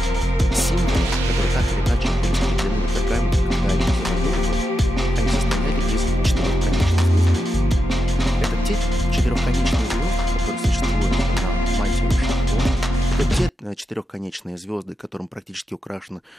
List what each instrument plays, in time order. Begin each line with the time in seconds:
Already playing: sub bass D#1, cello section F3 C4 A#4
0.03 closed hi-hat
0.14 open hi-hat
0.21 sub bass F1, closed hi-hat
0.39 kick, closed hi-hat, noise sweep
0.51 snare
0.58 snare, closed hi-hat
0.77 closed hi-hat
0.87 snare
0.95 sub bass F1, kick, snare, closed hi-hat
1.05 open hi-hat
1.12 clap, closed hi-hat
1.24 open hi-hat
1.31 open hi-hat
1.42 clap
1.50 closed hi-hat
1.59 kick, open hi-hat
1.68 sub bass F1, closed hi-hat
1.86 sub bass F1, synth drone F3 F4, cello section A#3 G4, kick, closed hi-hat
2.04 snare
2.23 closed hi-hat
2.33 snare
2.41 snare, closed hi-hat
2.58 sub bass D#1, clap, closed hi-hat
2.88 open hi-hat
2.95 closed hi-hat
3.07 open hi-hat
3.14 sub bass F1, closed hi-hat
3.32 kick, closed hi-hat
3.50 snare
3.69 closed hi-hat
3.80 snare
3.87 kick, snare, closed hi-hat
3.98 open hi-hat
4.05 sub bass D#1, clap, closed hi-hat
4.16 open hi-hat
4.24 open hi-hat
4.34 clap
4.43 closed hi-hat
4.53 open hi-hat
4.60 closed hi-hat
4.79 sub bass F1, synth drone D#4, kick, closed hi-hat
4.97 snare
5.16 closed hi-hat
5.26 snare
5.33 snare, closed hi-hat
5.52 sub bass D#1, clap, closed hi-hat
5.80 open hi-hat
5.88 closed hi-hat
6.00 open hi-hat
6.07 sub bass F1, closed hi-hat
6.24 kick, closed hi-hat
6.35 snare
6.43 snare
6.61 closed hi-hat
6.72 snare
6.80 sub bass F2, kick, snare, closed hi-hat
6.90 open hi-hat
6.99 clap, closed hi-hat
7.09 open hi-hat
7.17 open hi-hat
7.28 clap
7.34 closed hi-hat
7.46 open hi-hat
7.53 sub bass G1, closed hi-hat
7.71 sub bass F1, synth drone F4, cello section F4, kick, closed hi-hat
7.90 snare
8.08 closed hi-hat
8.19 snare
8.26 snare, closed hi-hat
8.45 sub bass D#1, clap, closed hi-hat
8.73 open hi-hat
8.81 closed hi-hat
8.92 open hi-hat
8.99 sub bass F1, closed hi-hat
9.18 kick, closed hi-hat
9.35 snare
9.54 closed hi-hat
9.64 snare
9.73 kick, snare
9.78 closed hi-hat
9.84 open hi-hat
9.90 sub bass D#1, clap, closed hi-hat
10.02 open hi-hat
10.09 open hi-hat
10.19 clap
10.27 closed hi-hat
10.39 open hi-hat
10.46 closed hi-hat
10.64 sub bass F1, synth drone C4, kick, closed hi-hat
10.82 snare
11.01 closed hi-hat
11.11 snare
11.19 snare, closed hi-hat
11.37 sub bass D#1, clap, closed hi-hat
11.66 open hi-hat
11.74 closed hi-hat
11.85 open hi-hat
11.92 sub bass F1, closed hi-hat
12.10 kick, closed hi-hat
12.22 snare
12.29 snare, closed hi-hat
12.47 closed hi-hat
12.58 snare
12.65 sub bass F1, kick, snare, closed hi-hat
12.77 open hi-hat
12.83 clap, closed hi-hat
12.94 open hi-hat
13.02 open hi-hat
13.13 clap
13.19 closed hi-hat, high tom
13.30 kick, snare, open hi-hat
13.37 sub bass F1, closed hi-hat, mid tom